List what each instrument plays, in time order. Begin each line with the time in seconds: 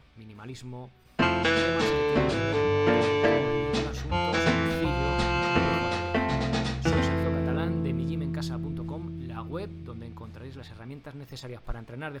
1.19 upright bass F1, hollow-body jazz guitar F3 A3 C4 E4, baritone saxophone F3, brush sweep, kick
1.43 baritone saxophone E3, snare
1.55 snare, hi-hat pedal
1.79 baritone saxophone D3, snare, ride
1.91 upright bass D2, brush sweep
2.15 baritone saxophone C3, hollow-body jazz guitar D3 A3 C4 F#4, kick
2.28 upright bass G#1, baritone saxophone E3, snare, hi-hat pedal
2.52 baritone saxophone D3, snare
2.65 upright bass G1, brush sweep, kick
2.87 hollow-body jazz guitar F3 A#3 D4
3.01 snare, hi-hat pedal
3.23 hollow-body jazz guitar G3 A#3 E4
3.37 upright bass C2, brush sweep, kick
3.73 snare, hi-hat pedal
3.96 snare
4.09 upright bass F2, baritone saxophone F3, brush sweep, kick
4.32 baritone saxophone E3, snare
4.45 hollow-body jazz guitar E3 A3 C4, snare, hi-hat pedal
4.69 upright bass E2, snare
4.82 upright bass C2, baritone saxophone F3, brush sweep, kick
5.18 snare, hi-hat pedal
5.41 muted upright bass stroke, snare
5.55 upright bass F2, hollow-body jazz guitar E3 A3 C4, brush sweep, kick
5.91 snare, hi-hat pedal
6.15 hollow-body jazz guitar A3 C4
6.28 upright bass C2, snare
6.40 snare
6.53 snare
6.64 snare, hi-hat pedal
6.85 upright bass F1, hollow-body jazz guitar E3, kick, crash
6.92 hollow-body jazz guitar A3
6.97 hollow-body jazz guitar C4